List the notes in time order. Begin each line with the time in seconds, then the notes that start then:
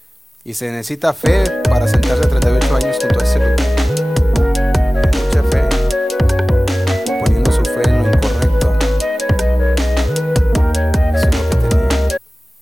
1.23 G#1 G#3 B3 D#4 G#4 A#4 B4 D#5, kick, closed hi-hat
1.29 B4
1.45 C#5, closed hi-hat
1.65 G#2 D#5, kick, cross-stick, closed hi-hat
1.84 C#5
1.94 G#1, kick
2.03 B4, snare, clap, closed hi-hat
2.13 D#2
2.23 G#1, kick, closed hi-hat
2.33 B4
2.42 G#1 D#5, kick, closed hi-hat
2.62 C#5, snare, clap, closed hi-hat
2.81 B4 D#5, closed hi-hat
3.00 C#5, closed hi-hat
3.10 B1, kick
3.20 D#5, cross-stick, closed hi-hat
3.39 A#4 C#5
3.58 G#4 D#5, snare, clap, closed hi-hat
3.78 snare, clap
3.87 D#3 B4
3.97 B4, closed hi-hat
4.16 G#1 A#4, kick, closed hi-hat
4.33 F#1 A#3 C#4 F#4 A#4 F#5, kick, closed hi-hat
4.39 A#4
4.55 C#5, closed hi-hat
4.75 F#1 D#5, kick, cross-stick, closed hi-hat
4.94 C#5 D#5
5.04 F#1, kick
5.13 A#4 C#5, snare, clap, closed hi-hat
5.32 C#2, kick, closed hi-hat
5.42 A#4
5.52 E1 E5, kick, closed hi-hat
5.71 D#5, snare, clap, closed hi-hat
5.90 C#5, closed hi-hat
6.10 B4, closed hi-hat
6.20 F#2, kick
6.29 C#5, cross-stick, closed hi-hat
6.39 cross-stick
6.49 F#2 B4, kick
6.68 A#4 C#5, snare, clap, closed hi-hat
6.87 E5, snare, clap
7.05 A#3 C#4 F#4 C#5 F#5, closed hi-hat
7.26 F#1 A#4, kick, closed hi-hat
7.43 G#1 G#3 B3 D#4 G#4 A#4 B4 D#5, kick, closed hi-hat
7.48 B4
7.65 C#5, closed hi-hat
7.84 G#2 D#5, kick, cross-stick, closed hi-hat
8.04 C#5
8.13 G#1, kick
8.22 B4, snare, clap, closed hi-hat
8.33 D#2
8.42 G#1, kick, closed hi-hat
8.52 B4
8.61 G#1 D#5, kick, closed hi-hat
8.81 C#5, snare, clap, closed hi-hat
9.00 B4 D#5, closed hi-hat
9.20 C#5, closed hi-hat
9.29 B1, kick
9.39 D#5, cross-stick, closed hi-hat
9.58 A#4 C#5
9.77 G#4 D#5, snare, clap, closed hi-hat
9.97 snare, clap
10.07 D#3 B4
10.16 B4, closed hi-hat
10.36 G#1 A#4, kick, closed hi-hat
10.52 D#2 D#3 A#3 D#4 G4 A#4 G5, kick, closed hi-hat
10.58 A#4
10.74 C#5, closed hi-hat
10.94 D#2 D#5, kick, cross-stick, closed hi-hat
11.13 C#5 D#5
11.23 D#2, kick
11.32 A#4 C#5, snare, clap, closed hi-hat
11.52 A#2, kick, closed hi-hat
11.62 A#4
11.71 C#2 E5, kick, closed hi-hat
11.91 D#5, snare, clap, closed hi-hat
12.10 C#5, closed hi-hat